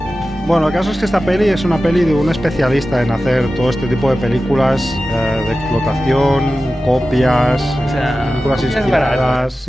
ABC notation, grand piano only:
X:1
M:12/8
L:1/16
Q:3/8=52
K:Cdor
V:1 name="Grand piano" clef=bass
B,,, B,, D G D B,, B,,, D B,, G D B,, B,,, D B,, G D B,, B,,, D B,, G D B,, | C,, G,, E G E G,, C,, E G,, G E G,, D,, D, D G D D, D,, A,, E A E A,, |]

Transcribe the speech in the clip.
Bueno, el caso es que esta peli es una peli de un especialista en hacer todo este tipo de películas eh, de explotación, copias, O sea, películas copias inspiradas.